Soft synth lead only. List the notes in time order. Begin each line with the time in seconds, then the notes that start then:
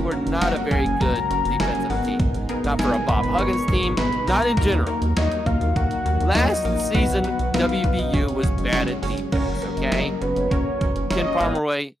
0.41 F#5
0.71 G#5
1.01 A#5
1.60 G#5
1.90 F#5
2.79 G#5
3.09 B5
3.38 C#6
3.98 B5
4.28 A#5
5.17 D#5
5.46 F5
5.76 F#5
6.35 D#5
6.95 F#5
7.54 F5
7.99 D#5
8.14 C#5
9.63 A#4
10.22 B4
10.51 C#5
11.11 C#5
11.40 F5